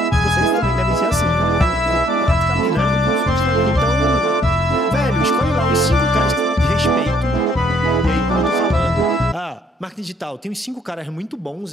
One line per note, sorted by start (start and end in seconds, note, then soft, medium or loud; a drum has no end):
0.11 0.42 E1 loud
0.11 0.52 G#4 medium
0.11 0.57 G#5 loud
0.11 kick medium
0.26 snare soft
0.39 0.57 G#3 medium
0.39 0.57 B3 medium
0.39 0.58 E4 medium
0.39 0.58 G#4 medium
0.39 snare soft
0.52 0.61 F4 medium
0.52 0.62 F5 medium
0.52 snare soft
0.62 0.92 B1 medium
0.62 1.08 E4 medium
0.62 1.13 E5 medium
0.62 snare soft
0.76 snare soft
0.88 1.06 G#3 medium
0.88 1.07 B3 medium
0.88 1.07 E4 medium
0.88 1.07 G#4 medium
0.88 snare soft
1.01 snare soft
1.10 1.61 E1 medium
1.10 1.58 D4 medium
1.10 1.62 D5 medium
1.10 kick medium
1.10 snare soft
1.25 snare soft
1.38 1.56 G#3 medium
1.38 1.56 B3 soft
1.38 1.57 E4 medium
1.38 1.57 G#4 medium
1.38 snare soft
1.50 snare soft
1.60 2.01 B1 medium
1.60 2.04 E4 medium
1.60 2.08 E5 loud
1.60 kick medium
1.73 snare soft
1.86 2.02 G#3 medium
1.86 2.03 B3 medium
1.86 2.03 E4 medium
1.86 2.03 G#4 medium
1.86 snare soft
1.96 snare soft
2.06 2.23 G#3 medium
2.06 2.24 B3 soft
2.06 2.27 D4 medium
2.06 2.24 E4 soft
2.06 2.25 G#4 medium
2.06 2.30 D5 medium
2.17 snare soft
2.28 2.58 F1 loud
2.28 2.68 E4 medium
2.28 2.68 E5 loud
2.28 kick medium
2.55 2.73 A3 medium
2.55 2.73 C4 medium
2.55 2.74 F4 medium
2.55 2.74 A4 medium
2.55 snare soft
2.67 2.76 E4 medium
2.67 2.77 E5 medium
2.67 snare soft
2.76 3.06 C2 loud
2.76 3.23 D4 medium
2.76 3.29 D5 medium
2.76 snare soft
3.04 3.22 A3 medium
3.04 3.22 C4 medium
3.04 3.22 F4 medium
3.04 3.23 A4 medium
3.04 snare soft
3.15 snare soft
3.26 3.76 F1 medium
3.26 3.73 C4 medium
3.26 3.78 C5 medium
3.26 kick medium
3.26 snare soft
3.41 snare soft
3.54 3.71 A3 medium
3.54 3.72 C4 medium
3.54 3.72 F4 medium
3.54 3.72 A4 medium
3.54 snare soft
3.64 snare soft
3.75 4.16 C2 medium
3.75 4.40 D4 medium
3.75 4.39 D5 loud
3.75 kick medium
3.88 snare soft
3.99 4.17 A3 medium
3.99 4.17 C4 medium
3.99 4.17 F4 medium
3.99 4.18 A4 medium
3.99 snare soft
4.10 snare soft
4.21 4.38 A3 medium
4.21 4.39 C4 medium
4.21 4.39 F4 soft
4.21 4.39 A4 medium
4.21 snare soft
4.42 4.72 F1 medium
4.42 4.89 E4 medium
4.42 4.94 E5 loud
4.42 kick medium
4.70 4.87 A3 medium
4.70 4.88 C4 medium
4.70 4.88 F4 medium
4.70 4.88 A4 medium
4.70 snare soft
4.82 snare soft
4.91 5.21 C2 medium
4.91 5.01 D4 medium
4.91 5.01 D5 medium
4.91 snare soft
5.01 5.09 C4 medium
5.01 5.09 C5 medium
5.10 5.41 D4 medium
5.10 5.43 D5 medium
5.18 5.36 A3 medium
5.18 5.37 C4 medium
5.18 5.37 F4 medium
5.18 5.37 A4 medium
5.18 snare soft
5.31 snare soft
5.41 5.91 F1 medium
5.41 5.50 C4 medium
5.41 5.51 C5 medium
5.41 kick soft
5.41 snare soft
5.49 5.58 D4 medium
5.49 5.58 D5 medium
5.56 5.90 C4 medium
5.56 5.92 C5 medium
5.56 snare soft
5.69 5.86 A3 medium
5.69 5.86 C4 medium
5.69 5.86 F4 medium
5.69 5.87 A4 medium
5.69 snare soft
5.80 snare soft
5.91 6.31 C2 medium
5.91 6.41 D4 medium
5.91 6.57 D5 loud
5.91 kick medium
6.05 snare soft
6.14 6.31 A3 medium
6.14 6.32 C4 medium
6.14 6.32 F4 medium
6.14 6.32 A4 medium
6.14 snare soft
6.27 snare soft
6.35 6.52 A3 medium
6.35 6.53 C4 medium
6.35 6.53 F4 medium
6.35 6.53 A4 medium
6.35 snare soft
6.57 6.87 E1 medium
6.57 7.03 D4 medium
6.57 7.08 D5 medium
6.57 kick medium
6.84 7.01 G#3 medium
6.84 7.01 B3 medium
6.84 7.02 E4 medium
6.84 7.02 G#4 medium
6.84 snare soft
6.95 snare soft
7.05 7.36 B1 medium
7.05 7.11 C4 medium
7.05 7.14 C5 medium
7.05 snare soft
7.12 7.20 D4 medium
7.12 7.22 D5 medium
7.21 7.47 C4 medium
7.21 7.45 C5 medium
7.32 7.50 G#3 medium
7.32 7.50 B3 medium
7.32 7.51 E4 medium
7.32 7.51 G#4 medium
7.32 snare soft
7.45 7.54 C4 medium
7.45 7.54 C5 medium
7.45 snare soft
7.55 8.04 E1 medium
7.55 8.01 B3 medium
7.55 8.06 B4 medium
7.55 kick medium
7.55 snare soft
7.69 snare soft
7.82 7.99 G#3 medium
7.82 8.00 B3 medium
7.82 8.00 E4 medium
7.82 8.00 G#4 medium
7.82 snare soft
7.94 snare soft
8.04 8.44 B1 medium
8.04 8.28 C4 medium
8.04 8.28 C5 medium
8.04 kick medium
8.17 snare soft
8.28 8.45 G#3 medium
8.28 8.46 B3 medium
8.28 8.33 D4 medium
8.28 8.46 E4 medium
8.28 8.46 G#4 medium
8.28 8.36 D5 medium
8.28 snare soft
8.34 8.40 C4 medium
8.34 8.41 C5 medium
8.39 8.72 D5 medium
8.39 snare soft
8.44 8.70 D4 medium
8.48 8.66 G#3 medium
8.48 8.66 B3 medium
8.48 8.67 E4 medium
8.48 8.67 G#4 medium
8.48 snare soft
8.70 9.00 E1 medium
8.70 9.33 E4 medium
8.70 9.33 E5 medium
8.70 kick loud
8.84 snare soft
8.97 9.15 G#3 medium
8.97 9.15 B3 medium
8.97 9.15 E4 medium
8.97 9.16 G#4 medium
8.97 snare soft
9.09 snare soft
9.20 9.33 B1 medium
9.20 snare soft